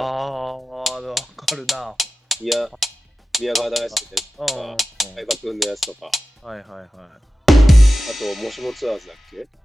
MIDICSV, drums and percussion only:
0, 0, Header, 1, 2, 480
1, 0, Start_track
1, 0, Tempo, 413793
1, 1001, Time_signature, 4, 2, 24, 8
1, 10919, End_track
2, 0, Start_track
2, 0, Title_t, "Drums"
2, 1001, Note_on_c, 9, 42, 82
2, 1117, Note_off_c, 9, 42, 0
2, 1358, Note_on_c, 9, 42, 72
2, 1474, Note_off_c, 9, 42, 0
2, 1720, Note_on_c, 9, 42, 77
2, 1836, Note_off_c, 9, 42, 0
2, 1962, Note_on_c, 9, 42, 84
2, 2078, Note_off_c, 9, 42, 0
2, 2318, Note_on_c, 9, 42, 73
2, 2434, Note_off_c, 9, 42, 0
2, 2682, Note_on_c, 9, 42, 80
2, 2798, Note_off_c, 9, 42, 0
2, 2921, Note_on_c, 9, 42, 82
2, 3037, Note_off_c, 9, 42, 0
2, 3278, Note_on_c, 9, 42, 72
2, 3394, Note_off_c, 9, 42, 0
2, 3882, Note_on_c, 9, 42, 80
2, 3998, Note_off_c, 9, 42, 0
2, 4123, Note_on_c, 9, 42, 81
2, 4239, Note_off_c, 9, 42, 0
2, 4363, Note_on_c, 9, 42, 64
2, 4479, Note_off_c, 9, 42, 0
2, 4601, Note_on_c, 9, 42, 87
2, 4717, Note_off_c, 9, 42, 0
2, 4840, Note_on_c, 9, 42, 80
2, 4956, Note_off_c, 9, 42, 0
2, 5197, Note_on_c, 9, 42, 72
2, 5313, Note_off_c, 9, 42, 0
2, 5560, Note_on_c, 9, 42, 77
2, 5676, Note_off_c, 9, 42, 0
2, 5802, Note_on_c, 9, 42, 87
2, 5918, Note_off_c, 9, 42, 0
2, 6158, Note_on_c, 9, 42, 73
2, 6274, Note_off_c, 9, 42, 0
2, 6521, Note_on_c, 9, 42, 82
2, 6637, Note_off_c, 9, 42, 0
2, 6760, Note_on_c, 9, 42, 81
2, 6876, Note_off_c, 9, 42, 0
2, 7118, Note_on_c, 9, 42, 72
2, 7234, Note_off_c, 9, 42, 0
2, 8681, Note_on_c, 9, 36, 102
2, 8681, Note_on_c, 9, 38, 86
2, 8797, Note_off_c, 9, 36, 0
2, 8797, Note_off_c, 9, 38, 0
2, 8921, Note_on_c, 9, 36, 101
2, 8921, Note_on_c, 9, 49, 83
2, 9037, Note_off_c, 9, 36, 0
2, 9037, Note_off_c, 9, 49, 0
2, 10919, End_track
0, 0, End_of_file